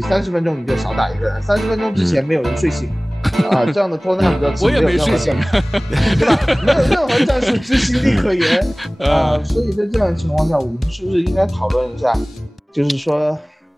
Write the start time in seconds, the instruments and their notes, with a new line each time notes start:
Already playing: fingered electric bass A1
0.02 clean electric guitar A3 C4 E4 A4, high woodblock
0.68 fingered electric bass A1, clean electric guitar A3 C4 E4 A4, tambourine
0.90 clean electric guitar A3 C4 E4 A4
1.13 fingered electric bass G1
1.56 clean electric guitar A3 C4 E4 A4, tambourine
1.78 clean electric guitar A3 C4 E4 A4
2.44 fingered electric bass D2, clean electric guitar A3 D4 F4 A4, tambourine, high woodblock
2.67 clean electric guitar A3 D4 F4 A4
2.90 fingered electric bass A1
3.32 clean electric guitar A3 D4 F4 A4, tambourine
3.55 clean electric guitar A3 D4 F4 A4, high woodblock
4.21 fingered electric bass B1, clean electric guitar A3 D4 F4 A4, tambourine
4.43 clean electric guitar A3 D4 F4 A4
4.65 fingered electric bass B1, high tom, high woodblock
5.08 clean electric guitar A3 D4 F4 A4, mid tom, tambourine
5.31 clean electric guitar A3 D4 F4 A4, floor tom
5.53 fingered electric bass A1, kick, crash
5.76 tonewheel organ A2 E3
5.97 fingered electric bass A1, clean electric guitar A3 C4 E4 A4, tonewheel organ A3 C4 E4, kick, closed hi-hat, tambourine
6.20 closed hi-hat
6.41 fingered electric bass B1, kick, cross-stick, closed hi-hat
6.64 tonewheel organ A2 E3
6.85 tonewheel organ A3 C4 E4, kick, cross-stick, closed hi-hat, tambourine
7.07 tonewheel organ A2 E3, closed hi-hat
7.29 kick, closed hi-hat
7.52 tonewheel organ A2 E3
7.73 fingered electric bass C2, tonewheel organ A3 C4 E4, kick, closed hi-hat, tambourine
7.96 tonewheel organ A2 E3, closed hi-hat
8.17 kick, cross-stick, closed hi-hat
8.40 tonewheel organ A2 E3
8.61 tonewheel organ A3 C4 E4, kick, open hi-hat, tambourine
8.84 tonewheel organ A2 E3, closed hi-hat
9.05 fingered electric bass D2, kick, closed hi-hat
9.29 tonewheel organ D2 A2
9.49 fingered electric bass D2, tonewheel organ A3 D4 F4, kick, closed hi-hat, tambourine
9.72 closed hi-hat
9.94 fingered electric bass E2, kick, cross-stick, closed hi-hat
10.17 tonewheel organ D2 A2
10.38 tonewheel organ A3 D4 F4, kick, closed hi-hat, tambourine
10.60 tonewheel organ D2 A2, closed hi-hat
10.82 kick, closed hi-hat
11.05 tonewheel organ D2 A2
11.26 fingered electric bass F2, tonewheel organ A3 D4 F4, kick, closed hi-hat, tambourine
11.49 tonewheel organ D2 A2, closed hi-hat
11.70 kick, cross-stick, closed hi-hat
11.93 tonewheel organ D2 A2
12.14 tonewheel organ A3 D4 F4, kick, open hi-hat, tambourine
12.36 tonewheel organ D2 A2, closed hi-hat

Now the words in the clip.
三十分钟你就少打一个人，三十分钟之前没有人睡醒。啊，这样的托纳姆的我也没没有任何睡醒，对吧？没有任何战术执行力可言啊、呃所以在这样的情况下，我们是不是应该讨论一下，就是说